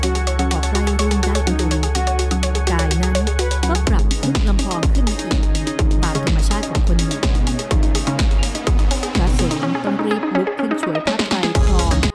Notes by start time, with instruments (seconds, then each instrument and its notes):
Already playing: analog synth bass C#2, analog synth pad A4 F#5 G#5 C#6
0.03 synth stab F#3 C#4 F#4, synth arpeggio sound F#4, analog polysynth F#4, closed hi-hat
0.15 synth arpeggio sound G#4, closed hi-hat
0.27 synth arpeggio sound C#5, closed hi-hat
0.39 synth stab F#3 C#4 F#4, synth arpeggio sound G#4, closed hi-hat
0.51 synth arpeggio sound F#4, closed hi-hat
0.63 synth arpeggio sound C#5, closed hi-hat
0.75 synth arpeggio sound F#4, closed hi-hat
0.87 synth arpeggio sound G#4, closed hi-hat
0.99 synth arpeggio sound C#5, closed hi-hat
1.11 synth arpeggio sound G#4, closed hi-hat
1.23 synth arpeggio sound F#4, closed hi-hat
1.35 synth arpeggio sound C#5, closed hi-hat
1.47 synth stab F#3 C#4 F#4, analog polysynth D#4, synth arpeggio sound F#4, closed hi-hat
1.59 synth arpeggio sound G#4, closed hi-hat
1.71 synth arpeggio sound C#5, closed hi-hat
1.83 synth arpeggio sound G#4, closed hi-hat
1.95 synth stab F#3 C#4 F#4, synth arpeggio sound F#4, analog polysynth F#4, closed hi-hat
2.07 synth arpeggio sound C#5, closed hi-hat
2.19 synth arpeggio sound F#4, closed hi-hat
2.31 synth stab F#3 C#4 F#4, synth arpeggio sound G#4, closed hi-hat
2.43 synth arpeggio sound C#5, closed hi-hat
2.55 synth arpeggio sound G#4, closed hi-hat
2.67 synth arpeggio sound F#4, closed hi-hat
2.79 synth arpeggio sound C#5, closed hi-hat
2.91 synth arpeggio sound F#4, closed hi-hat
3.03 synth arpeggio sound G#4, closed hi-hat
3.15 synth arpeggio sound C#5, closed hi-hat
3.27 synth arpeggio sound G#4, closed hi-hat
3.39 synth arpeggio sound F#4, analog polysynth B4, closed hi-hat
3.51 synth arpeggio sound C#5, closed hi-hat
3.63 synth stab F#3 C#4 F#4, synth arpeggio sound F#4, closed hi-hat
3.75 synth arpeggio sound G#4, closed hi-hat
3.87 synth stab C#3 G#3 C#4, analog polysynth G#3 G#4, synth arpeggio sound C#4, analog synth pad C#4 D#4 G#4 D#5, kick, closed hi-hat, riser
3.99 synth arpeggio sound G#4, closed hi-hat
4.11 synth arpeggio sound C#4, open hi-hat
4.23 synth stab C#3 G#3 C#4, synth arpeggio sound D#4, closed hi-hat
4.35 synth arpeggio sound G#4, kick, snare, closed hi-hat
4.47 synth arpeggio sound D#4, closed hi-hat
4.59 synth arpeggio sound C#4, open hi-hat
4.71 synth arpeggio sound G#4, closed hi-hat
4.83 synth arpeggio sound C#4, kick, closed hi-hat
4.95 synth arpeggio sound D#4, closed hi-hat
5.07 synth arpeggio sound G#4, open hi-hat
5.19 synth arpeggio sound D#4, closed hi-hat
5.31 synth stab C#3 G#3 C#4, analog polysynth D#3 D#4, synth arpeggio sound C#4, kick, snare, closed hi-hat
5.43 synth arpeggio sound G#4, closed hi-hat
5.55 synth arpeggio sound C#4, open hi-hat
5.67 synth arpeggio sound D#4, closed hi-hat
5.79 synth stab C#3 G#3 C#4, analog polysynth D#3 D#4, synth arpeggio sound G#4, kick, closed hi-hat
5.91 synth arpeggio sound D#4, closed hi-hat
6.03 synth arpeggio sound C#4, open hi-hat
6.15 synth stab C#3 G#3 C#4, synth arpeggio sound G#4, closed hi-hat
6.27 synth arpeggio sound C#4, kick, snare, closed hi-hat
6.39 synth arpeggio sound D#4, closed hi-hat
6.51 synth arpeggio sound G#4, open hi-hat
6.63 synth arpeggio sound D#4, closed hi-hat
6.75 synth arpeggio sound C#4, kick, snare, closed hi-hat
6.87 synth arpeggio sound G#4, closed hi-hat
6.99 synth arpeggio sound C#4, open hi-hat
7.11 synth arpeggio sound D#4, closed hi-hat
7.23 analog polysynth B2 B3, synth stab C#3 G#3 C#4, synth arpeggio sound G#4, kick, snare, closed hi-hat
7.35 synth arpeggio sound D#4, closed hi-hat
7.47 synth arpeggio sound C#4, open hi-hat
7.59 synth arpeggio sound G#4, closed hi-hat
7.71 synth stab C#3 G#3 C#4, analog polysynth D#3 D#4, synth arpeggio sound C#4, kick, closed hi-hat
7.83 synth arpeggio sound D#4, closed hi-hat
7.95 synth arpeggio sound G#4, open hi-hat
8.07 synth stab C#3 G#3 C#4, synth arpeggio sound D#4, closed hi-hat
8.19 synth arpeggio sound C#4, kick, snare, closed hi-hat
8.31 synth arpeggio sound G#4, closed hi-hat
8.43 synth arpeggio sound C#4, open hi-hat
8.55 synth arpeggio sound D#4, closed hi-hat
8.67 synth arpeggio sound G#4, kick, closed hi-hat
8.79 synth arpeggio sound D#4, closed hi-hat
8.91 synth arpeggio sound C#4, open hi-hat
9.03 synth arpeggio sound G#4, closed hi-hat
9.15 analog polysynth B2 B3, synth stab C#3 G#3 C#4, synth arpeggio sound C#4, kick, snare, closed hi-hat
9.27 synth arpeggio sound D#4, closed hi-hat
9.39 synth arpeggio sound G#4, open hi-hat
9.51 synth arpeggio sound D#4, closed hi-hat
9.63 synth arpeggio sound C#4
9.75 synth arpeggio sound G#4
9.87 synth arpeggio sound C#4
9.99 synth arpeggio sound D#4
10.11 synth arpeggio sound G#4
10.23 synth arpeggio sound D#4
10.35 synth arpeggio sound C#4
10.47 synth arpeggio sound G#4
10.59 synth arpeggio sound C#4
10.71 synth arpeggio sound D#4
10.83 synth arpeggio sound D#4
10.95 synth arpeggio sound D#5
11.07 synth arpeggio sound C#4, snare
11.19 synth arpeggio sound G#3, snare
11.31 synth arpeggio sound C#4, snare
11.43 synth arpeggio sound G#4, snare
11.55 synth stab C#3 G#3 C#4, analog polysynth G#3 G#4, synth arpeggio sound C#4, analog synth pad G#4 C#5 D#5 C#6, kick, closed hi-hat, crash, impact
11.67 analog synth bass C#2, synth arpeggio sound G#4, closed hi-hat
11.79 analog synth bass C#2, synth arpeggio sound C#4, open hi-hat
11.91 analog synth bass C#2, synth stab C#3 G#3 C#4, synth arpeggio sound D#4, closed hi-hat
12.03 synth arpeggio sound G#4, kick, snare, closed hi-hat